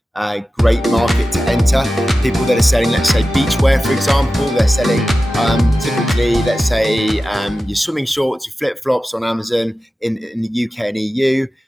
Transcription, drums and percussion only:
0.59 kick, closed hi-hat, tambourine
0.72 closed hi-hat
0.84 cross-stick, open hi-hat, tambourine
0.97 closed hi-hat, tambourine
1.09 kick, clap, closed hi-hat
1.22 closed hi-hat
1.34 open hi-hat, tambourine
1.47 cross-stick, closed hi-hat, tambourine
1.59 kick, closed hi-hat, tambourine
1.72 closed hi-hat
1.84 open hi-hat, tambourine
1.97 cross-stick, closed hi-hat, tambourine
2.09 kick, clap, closed hi-hat
2.22 closed hi-hat
2.34 open hi-hat, tambourine
2.47 closed hi-hat, tambourine
2.59 kick, closed hi-hat, tambourine
2.72 closed hi-hat
2.84 cross-stick, open hi-hat, tambourine
2.97 closed hi-hat, tambourine
3.09 kick, clap, closed hi-hat
3.22 closed hi-hat
3.34 open hi-hat, tambourine
3.47 cross-stick, closed hi-hat, tambourine
3.59 kick, closed hi-hat
3.72 closed hi-hat
3.84 open hi-hat, tambourine
3.97 cross-stick, closed hi-hat, tambourine
4.09 kick, clap, closed hi-hat
4.22 closed hi-hat
4.34 open hi-hat, tambourine
4.47 closed hi-hat, tambourine
4.59 kick, closed hi-hat, tambourine
4.72 closed hi-hat
4.84 cross-stick, open hi-hat, tambourine
4.97 closed hi-hat, tambourine
5.09 kick, clap, closed hi-hat
5.22 closed hi-hat
5.34 open hi-hat, tambourine
5.47 cross-stick, closed hi-hat, tambourine
5.59 kick, closed hi-hat
5.72 closed hi-hat
5.84 open hi-hat, tambourine
5.97 cross-stick, closed hi-hat, tambourine
6.09 kick, clap, closed hi-hat, tambourine
6.22 closed hi-hat
6.34 open hi-hat, tambourine
6.47 closed hi-hat, tambourine
6.59 kick, closed hi-hat, tambourine
6.72 closed hi-hat
6.84 cross-stick, open hi-hat, tambourine
6.97 closed hi-hat, tambourine
7.09 kick, clap, closed hi-hat, tambourine
7.22 closed hi-hat
7.34 open hi-hat, tambourine
7.47 cross-stick, closed hi-hat, tambourine
7.59 kick, clap, closed hi-hat, tambourine
7.72 closed hi-hat
7.84 open hi-hat, tambourine
7.97 cross-stick, closed hi-hat, tambourine
8.09 kick, clap, closed hi-hat
8.23 closed hi-hat
8.34 open hi-hat, tambourine
8.48 closed hi-hat, tambourine

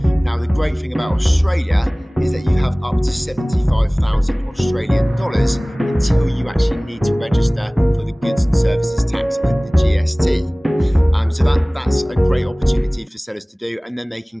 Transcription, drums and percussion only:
0.04 kick, closed hi-hat
0.49 kick, high bongo
0.65 closed hi-hat
0.95 cross-stick, snare, high bongo, low bongo
1.10 kick, high bongo
1.25 kick, closed hi-hat
1.71 kick, cross-stick
1.86 cross-stick, snare, closed hi-hat, high bongo
2.17 low bongo
2.47 kick, closed hi-hat
2.92 kick, high bongo
3.07 snare, closed hi-hat, high bongo
3.38 high bongo, low bongo
3.53 kick, high bongo
3.68 kick, closed hi-hat
3.98 kick, high bongo
4.13 cross-stick
4.29 cross-stick, snare, closed hi-hat, high bongo
4.59 low bongo
4.89 kick, closed hi-hat, crash
5.34 kick, high bongo
5.50 closed hi-hat
5.80 cross-stick, snare, high bongo, low bongo
5.95 kick, high bongo
6.10 kick, closed hi-hat
6.41 high bongo
6.56 kick, cross-stick
6.71 cross-stick, snare, closed hi-hat, high bongo
7.01 low bongo
7.31 kick, closed hi-hat
7.77 kick, high bongo
7.92 closed hi-hat
8.23 high bongo, low bongo
8.38 kick, high bongo
8.53 kick, closed hi-hat
8.83 high bongo
8.98 cross-stick
9.13 cross-stick, snare, closed hi-hat, high bongo
9.44 low bongo
9.74 kick, closed hi-hat
10.19 kick, high bongo
10.35 closed hi-hat
10.65 cross-stick, snare, high bongo, low bongo
10.80 kick, high bongo
10.95 kick, closed hi-hat
11.26 high bongo
11.40 kick, cross-stick
11.56 cross-stick, snare, closed hi-hat, high bongo
11.86 low bongo
12.16 kick, closed hi-hat
12.62 kick, high bongo
12.77 snare, closed hi-hat

